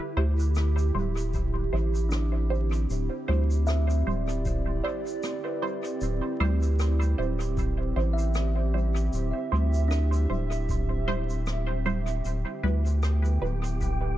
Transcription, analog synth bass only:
0.17 0.92 D2 loud
0.95 1.70 D1 medium
1.73 2.87 A1 medium
2.90 3.09 D1 medium
3.29 4.04 D2 medium
4.07 4.82 D1 medium
6.02 6.21 D1 medium
6.41 7.15 D2 loud
7.19 7.93 D1 medium
7.96 9.10 A1 medium
9.13 9.33 D1 loud
9.52 10.27 D2 loud
10.30 10.69 D1 medium
10.69 12.22 D1 loud
12.25 12.45 D1 medium
12.64 13.38 D2 loud
13.42 14.17 D1 medium

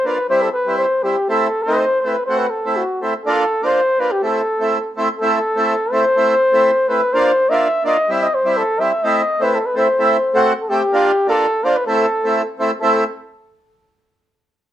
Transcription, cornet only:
0.06 0.29 B4 loud
0.30 0.43 C5 loud
0.42 0.52 A4 medium
0.53 0.77 B4 loud
0.78 1.05 C5 medium
1.04 1.29 G4 medium
1.30 1.65 A4 loud
1.63 2.02 C5 loud
2.01 2.25 B4 medium
2.26 2.40 C5 medium
2.38 2.51 B4 medium
2.50 2.78 A4 medium
2.77 3.01 F#4 medium
3.26 3.66 A4 loud
3.65 4.02 C5 loud
4.00 4.13 B4 loud
4.12 4.23 G4 medium
4.24 4.92 A4 loud
5.19 5.94 A4 loud
5.92 6.90 C5 loud
6.88 7.15 B4 loud
7.13 7.51 C5 loud
7.50 7.85 E5 loud
7.86 8.13 D#5 loud
8.12 8.24 E5 loud
8.23 8.36 D#5 loud
8.35 8.59 C5 medium
8.58 8.82 A4 loud
8.81 9.06 E5 medium
9.04 9.44 D#5 loud
9.43 9.56 B4 medium
9.55 9.67 A4 medium
9.66 9.79 B4 medium
9.78 10.48 C5 medium
10.61 10.71 A4 medium
10.69 11.29 G4 loud
11.29 11.66 A4 loud
11.64 11.77 C5 loud
11.76 11.86 B4 medium
11.87 12.54 A4 loud
12.80 13.03 A4 medium

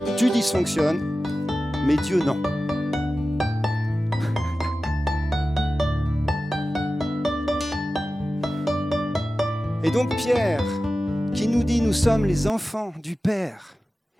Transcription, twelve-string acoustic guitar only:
0.05 0.29 G3 medium
0.05 0.30 B3 medium
0.05 0.30 D4 medium
0.05 0.29 B4 medium
0.30 0.55 G3 soft
0.30 0.55 B3 medium
0.30 0.54 D4 medium
0.30 0.54 B4 medium

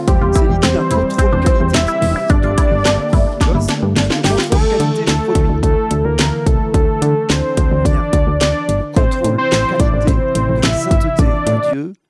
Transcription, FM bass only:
0.08 0.20 E1 loud
0.21 0.34 E1 loud
0.49 0.62 E1 medium
0.63 0.76 E1 loud
0.91 1.03 E1 loud
1.33 1.45 E1 loud
1.60 1.73 E2 loud
1.74 1.87 E1 loud
2.02 2.14 E1 loud
2.30 2.42 G1 loud
2.44 2.56 G1 loud
2.72 2.84 G1 loud
2.85 2.98 G1 loud
3.13 3.25 G1 loud
3.55 3.67 G1 medium
3.83 3.95 G2 medium
3.96 4.09 G1 loud
4.24 4.37 G1 loud
4.52 4.64 D2 loud
4.80 4.92 D3 medium
5.08 5.20 D2 loud
5.35 5.48 D2 loud
5.49 5.62 D2 loud
5.63 5.75 D2 loud
5.91 6.03 D2 loud
6.05 6.17 D2 medium
6.19 6.31 D2 loud
6.47 6.59 C2 medium
6.74 6.87 D2 loud
7.02 7.14 D3 loud
7.30 7.42 D2 loud
7.57 7.70 D2 loud
7.71 7.84 D2 medium
7.85 7.98 D2 loud
8.13 8.26 D2 loud
8.27 8.39 D2 loud
8.41 8.53 D2 loud
8.69 8.81 G1 loud
8.96 9.09 A1 loud
9.24 9.37 A2 medium
9.52 9.65 A1 loud
9.80 9.92 A1 loud
9.94 10.06 A1 medium
10.07 10.20 A1 loud
10.35 10.48 A1 loud
10.49 10.62 A1 medium
10.63 10.76 A1 loud
10.91 11.03 G1 medium
11.19 11.31 A1 loud
11.47 11.59 A2 loud

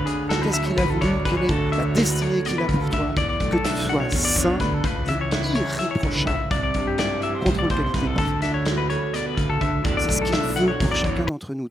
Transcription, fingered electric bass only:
0.30 0.69 D2 medium
0.78 1.36 D2 medium
1.49 2.27 D2 medium
2.69 2.88 D2 medium
2.92 3.02 D2 medium
3.16 3.36 E2 medium
3.40 3.98 B1 medium
4.12 4.32 E2 medium
4.36 4.55 E2 loud
4.60 4.79 D2 medium
4.84 5.61 C#2 loud
6.03 6.22 C#2 medium
6.27 6.37 C#2 medium
6.51 6.70 C2 medium
6.75 7.33 G2 medium
7.46 7.65 C2 medium
7.70 7.89 C2 medium
7.94 8.13 C2 medium
8.18 8.95 D2 medium
9.37 9.57 D2 medium
9.61 9.71 D2 medium
9.85 10.04 E2 medium
10.09 10.67 B1 medium
10.80 11.00 E2 medium
11.04 11.24 E2 loud

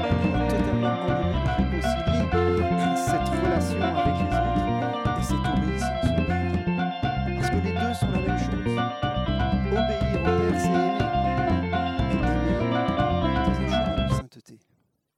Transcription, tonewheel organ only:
0.00 0.33 C5 medium
0.00 0.33 F5 medium
0.00 0.33 A5 medium
0.38 12.23 C5 medium
0.38 1.35 D5 soft
0.38 1.35 A#5 medium
1.35 2.33 E5 medium
1.35 2.34 G5 medium
2.33 4.29 F5 medium
2.33 4.30 A5 medium
4.32 5.30 D5 soft
4.32 5.30 A#5 medium
5.29 6.28 E5 medium
5.29 6.28 G5 medium
6.29 8.26 F5 medium
6.29 8.26 A5 medium
8.28 9.26 D5 soft
8.28 9.27 A#5 medium
9.27 10.25 E5 medium
9.27 10.25 G5 medium
10.27 12.23 F5 medium
10.27 12.24 A5 medium
12.25 14.21 C5 medium
12.25 13.23 D5 medium
12.25 13.23 A#5 medium
13.28 14.22 E5 medium
13.28 14.22 G5 medium

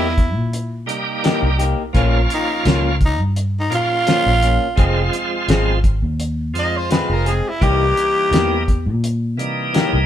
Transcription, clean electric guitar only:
1.24 1.46 E3 medium
1.24 1.47 A#3 medium
1.24 1.47 D#4 medium
1.24 1.47 G4 medium
1.59 1.83 A#3 soft
1.59 1.82 D#4 medium
1.59 1.82 G4 medium
1.95 2.17 F3 medium
1.95 2.18 A#3 medium
1.95 2.18 C#4 medium
1.95 2.18 F4 medium
2.65 2.88 F3 medium
2.65 2.88 A#3 medium
2.65 2.89 C#4 medium
2.65 2.89 F4 medium
4.07 4.30 F3 medium
4.07 4.30 A#3 medium
4.07 4.30 C#4 medium
4.07 4.30 F4 medium
4.42 4.66 A#3 soft
4.42 4.65 C#4 soft
4.42 4.65 F4 soft
4.78 5.00 F3 medium
4.78 5.01 G#3 medium
4.78 5.01 C4 medium
4.78 5.01 G#4 medium
5.49 5.71 F3 medium
5.49 5.72 G#3 medium
5.49 5.72 C4 loud
5.49 5.72 G#4 medium
6.90 7.13 F3 medium
6.90 7.13 G#3 medium
6.90 7.14 C4 medium
6.90 7.14 G#4 medium
7.26 7.49 G#3 soft
7.26 7.49 C4 soft
7.26 7.48 G#4 medium
7.61 7.84 E3 medium
7.61 7.84 A#3 medium
7.61 7.84 D#4 medium
7.61 7.85 G4 medium
8.32 8.55 E3 medium
8.32 8.55 A#3 medium
8.32 8.55 D#4 medium
8.32 8.55 G4 medium
9.74 9.96 E3 medium
9.74 9.96 A#3 medium
9.74 9.97 D#4 medium
9.74 9.97 G4 medium

